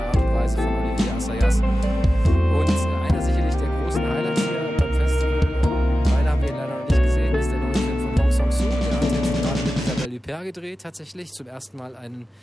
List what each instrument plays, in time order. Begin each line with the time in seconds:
Already playing: 808-style bass E1, string section E3 D4 G4, grand piano E3 B3 D4 F#4 G4, alto saxophone D5
0.13 808-style bass A1, grand piano E3 A3 C4 G4, string section G3 A3 C4, alto saxophone C5, kick, closed hi-hat
0.56 grand piano E3 A3 B3 G4, alto saxophone A4
0.64 grand piano C4
0.98 snare, closed hi-hat
1.41 808-style bass A1, alto saxophone B4, closed hi-hat
1.63 alto saxophone C5
1.83 synth bell D5, closed hi-hat
2.04 808-style bass A1, kick
2.25 808-style bass E2, grand piano E3 A3 C4 F#4, kick, closed hi-hat
2.67 snare, closed hi-hat
3.09 808-style bass C2, string section C3 A#3 D#4, grand piano D#3 A#3 C4 G4, alto saxophone F4, kick, closed hi-hat
3.52 alto saxophone G4, closed hi-hat
3.94 grand piano D#3 A#3 C4 F4, alto saxophone A#4
4.36 snare, closed hi-hat
4.79 808-style bass C2, alto saxophone A#4, kick, closed hi-hat
5.21 closed hi-hat
5.42 808-style bass C2, kick
5.63 808-style bass C2, grand piano D#3 A#3 C4 E4, synth bell A#5, kick, closed hi-hat
5.72 grand piano F4
6.05 808-style bass C2, snare, closed hi-hat
6.42 alto saxophone C#5
6.48 alto saxophone D5, closed hi-hat
6.89 808-style bass B1, string section B2 A3 B3, grand piano D3 A3 B3 F#4, alto saxophone C#5, kick, closed hi-hat
7.32 grand piano D3 A3 B3 F#4, alto saxophone A4
7.74 snare, closed hi-hat
8.17 808-style bass B1, alto saxophone C#5, kick, closed hi-hat
8.39 alto saxophone D5
8.59 snare, closed hi-hat
8.71 snare
8.81 snare
8.92 snare
9.01 grand piano C#3 D3 A3 B3, snare, closed hi-hat
9.13 snare
9.23 snare
9.34 snare
9.43 snare, closed hi-hat
9.55 snare
9.66 snare
9.76 snare
9.86 snare, closed hi-hat, open hi-hat
9.98 snare, closed hi-hat